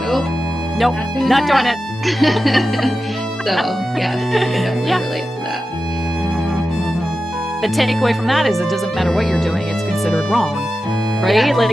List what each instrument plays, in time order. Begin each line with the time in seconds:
Already playing: cello E2, clean electric guitar E3 G#3 D4 E4 B4, violin E5
0.26 clean electric guitar E4, violin G#5
0.61 clean electric guitar D4
0.90 clean electric guitar G#3, violin G#5
1.20 violin B5
1.24 clean electric guitar F3
1.51 violin A5
1.56 clean electric guitar G#3
1.89 cello A2, clean electric guitar A2
2.15 violin G5
2.21 clean electric guitar E4
2.33 clean electric guitar G4, violin G5
2.53 clean electric guitar C#4
2.87 clean electric guitar A3
3.13 violin E5
3.17 clean electric guitar E4
3.34 clean electric guitar G4
3.47 clean electric guitar C#5, violin F#5
3.81 clean electric guitar B2, cello B2
4.10 clean electric guitar F#4, steel-string acoustic guitar F#4, violin A5
4.34 steel-string acoustic guitar A4
4.45 clean electric guitar D#4
4.73 clean electric guitar B3, violin A5
5.08 clean electric guitar F#4
5.38 clean electric guitar A4, violin G#5
5.70 cello E2, clean electric guitar E3, violin G#5
6.05 clean electric guitar G#4
6.37 clean electric guitar E4
6.69 clean electric guitar G#3, violin A5
7.02 clean electric guitar G#4, violin G#5
7.33 clean electric guitar B4
7.65 cello A2, clean electric guitar A2, violin A5
8.30 steel-string acoustic guitar C5, violin D5
8.63 clean electric guitar C5
8.93 cello E2, clean electric guitar A3, violin E5
9.57 cello G#2, clean electric guitar G#3, steel-string acoustic guitar D5, violin E5
9.90 violin D5
10.54 clean electric guitar B4, violin A5
10.85 cello A2, clean electric guitar E4, violin G#5
11.17 steel-string acoustic guitar E5
11.49 cello B2, clean electric guitar B2 B3 D4 E4, steel-string acoustic guitar E5, violin B5
11.54 clean electric guitar D5